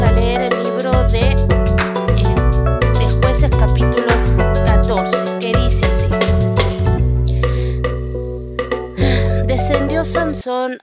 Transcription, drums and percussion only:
0.06 kick loud
0.06 shaker medium
0.22 shaker medium
0.51 cross-stick loud
0.51 shaker medium
0.64 shaker medium
0.80 shaker medium
0.93 kick loud
0.93 open hi-hat medium
0.93 shaker medium
1.09 shaker soft
1.21 kick medium
1.21 shaker medium
1.37 shaker medium
1.50 kick medium
1.50 cross-stick medium
1.66 shaker medium
1.79 clap medium
1.79 shaker medium
1.95 shaker soft
2.08 cross-stick medium
2.24 shaker medium
2.37 kick loud
2.37 shaker medium
2.52 shaker medium
2.81 cross-stick loud
2.81 shaker medium
2.95 shaker medium
3.10 shaker medium
3.23 kick medium
3.23 cross-stick loud
3.23 open hi-hat medium
3.23 shaker medium
3.39 shaker soft
3.52 kick medium
3.52 shaker medium
3.68 shaker medium
3.97 cross-stick loud
3.97 shaker medium
4.10 kick loud
4.10 cross-stick medium
4.10 clap medium
4.10 shaker medium
4.26 shaker medium
4.55 shaker soft
4.68 kick loud
4.68 shaker medium
4.83 shaker medium
4.97 shaker medium
5.12 cross-stick loud
5.12 shaker soft
5.26 shaker medium
5.41 shaker medium
5.54 kick loud
5.54 cross-stick loud
5.54 open hi-hat medium
5.54 shaker medium
5.70 shaker soft
5.83 kick medium
5.83 snare medium
5.83 shaker medium
5.99 shaker medium
6.12 shaker medium
6.21 snare medium
6.28 shaker medium
6.40 mid tom medium
6.40 shaker medium
6.57 snare loud
6.57 shaker soft
6.70 open hi-hat medium
6.70 shaker medium
6.79 floor tom medium
6.85 shaker soft
7.43 cross-stick loud
7.84 cross-stick medium
8.59 cross-stick medium
8.72 cross-stick medium
9.74 cross-stick loud
10.15 cross-stick medium

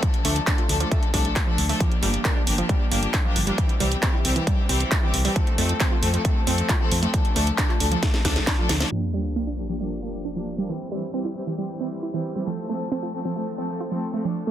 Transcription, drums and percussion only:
0.03 kick loud
0.03 closed hi-hat medium
0.14 closed hi-hat soft
0.25 open hi-hat loud
0.36 closed hi-hat soft
0.47 kick loud
0.47 clap loud
0.47 closed hi-hat medium
0.58 closed hi-hat soft
0.69 open hi-hat loud
0.80 closed hi-hat soft
0.92 kick loud
0.92 closed hi-hat medium
1.03 closed hi-hat soft
1.14 kick medium
1.14 open hi-hat loud
1.25 closed hi-hat soft
1.36 kick loud
1.36 clap loud
1.36 closed hi-hat medium
1.58 open hi-hat loud
1.69 open hi-hat medium
1.80 kick loud
1.80 closed hi-hat medium
1.92 closed hi-hat soft
2.03 open hi-hat loud
2.14 closed hi-hat soft
2.25 kick loud
2.25 clap loud
2.25 closed hi-hat medium
2.47 open hi-hat loud
2.58 closed hi-hat soft
2.69 kick loud
2.69 closed hi-hat medium
2.92 open hi-hat loud
3.03 closed hi-hat soft
3.14 kick loud
3.14 clap loud
3.14 closed hi-hat medium
3.36 open hi-hat loud
3.47 closed hi-hat medium
3.58 kick loud
3.58 closed hi-hat medium
3.69 closed hi-hat soft
3.80 open hi-hat loud
3.92 closed hi-hat medium
4.03 kick loud
4.03 clap loud
4.03 closed hi-hat medium
4.25 open hi-hat loud
4.36 closed hi-hat medium
4.47 kick loud
4.47 closed hi-hat medium
4.69 open hi-hat loud
4.80 closed hi-hat medium
4.91 kick loud
4.91 clap loud
4.91 closed hi-hat medium
5.14 open hi-hat loud
5.25 open hi-hat medium
5.36 kick loud
5.36 closed hi-hat medium
5.47 closed hi-hat soft
5.58 open hi-hat loud
5.69 closed hi-hat medium
5.80 kick loud
5.80 clap loud
5.80 closed hi-hat medium
6.03 open hi-hat loud
6.14 closed hi-hat medium
6.25 kick loud
6.25 closed hi-hat medium
6.47 open hi-hat loud
6.58 closed hi-hat medium
6.69 kick loud
6.69 clap loud
6.69 closed hi-hat medium
6.92 open hi-hat loud
7.03 closed hi-hat medium
7.14 kick loud
7.14 closed hi-hat medium
7.25 closed hi-hat soft
7.36 open hi-hat loud
7.47 closed hi-hat medium
7.58 kick loud
7.58 clap loud
7.58 closed hi-hat medium
7.69 clap soft
7.80 open hi-hat loud
7.92 closed hi-hat medium
8.03 kick loud
8.03 snare medium
8.03 closed hi-hat medium
8.14 snare medium
8.25 kick medium
8.25 snare medium
8.25 open hi-hat loud
8.36 snare medium
8.36 closed hi-hat medium
8.47 kick loud
8.47 snare medium
8.47 clap loud
8.47 closed hi-hat medium
8.69 snare loud
8.69 open hi-hat loud
8.80 snare medium
8.80 open hi-hat medium
8.91 shaker medium
9.36 shaker medium
9.48 shaker soft
9.70 shaker medium
9.80 shaker medium
10.14 shaker medium
10.25 shaker medium
10.58 shaker medium
10.69 shaker medium
11.02 shaker medium
11.14 shaker medium
11.24 shaker soft
11.48 shaker medium
11.59 shaker medium
11.69 shaker soft
11.91 shaker medium
12.03 shaker medium
12.13 shaker soft
12.36 shaker medium
12.47 shaker medium
12.58 shaker soft
12.81 shaker medium
12.92 shaker medium
13.02 shaker soft
13.25 shaker medium
13.36 shaker medium
13.47 shaker soft
13.70 shaker medium
13.80 shaker medium
13.91 shaker soft
14.14 shaker medium
14.25 shaker medium
14.36 shaker soft

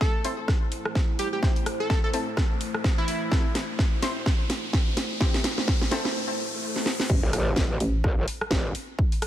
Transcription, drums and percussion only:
0.01 kick loud
0.01 snare medium
0.24 open hi-hat loud
0.48 kick loud
0.48 cross-stick medium
0.48 snare medium
0.72 open hi-hat loud
0.85 cross-stick medium
0.95 kick loud
0.95 snare medium
1.19 open hi-hat loud
1.43 kick loud
1.43 snare medium
1.56 open hi-hat medium
1.66 cross-stick medium
1.66 open hi-hat loud
1.90 kick loud
1.90 snare medium
2.14 open hi-hat loud
2.37 kick loud
2.37 cross-stick medium
2.37 snare medium
2.61 open hi-hat loud
2.74 cross-stick medium
2.84 kick loud
2.84 snare medium
3.08 open hi-hat loud
3.32 kick loud
3.32 snare medium
3.55 snare medium
3.55 open hi-hat loud
3.79 kick loud
3.79 snare medium
4.02 snare medium
4.02 open hi-hat loud
4.26 kick loud
4.26 snare medium
4.50 snare medium
4.50 open hi-hat loud
4.73 kick loud
4.73 snare medium
4.97 snare medium
4.97 open hi-hat loud
5.21 kick loud
5.21 snare medium
5.34 snare medium
5.34 open hi-hat medium
5.44 snare medium
5.44 open hi-hat loud
5.58 snare medium
5.68 kick loud
5.68 snare loud
5.82 snare medium
5.91 snare loud
5.91 open hi-hat loud
6.05 snare medium
6.76 snare medium
6.86 snare medium
7.00 snare medium
7.09 kick loud
7.09 crash loud
7.33 cross-stick medium
7.33 open hi-hat loud
7.56 kick loud
7.56 snare loud
7.80 open hi-hat loud
8.04 kick loud
8.04 cross-stick medium
8.28 open hi-hat loud
8.41 cross-stick medium
8.51 kick loud
8.51 snare loud
8.75 open hi-hat loud
8.99 kick loud
9.12 open hi-hat medium
9.22 cross-stick medium
9.22 open hi-hat loud

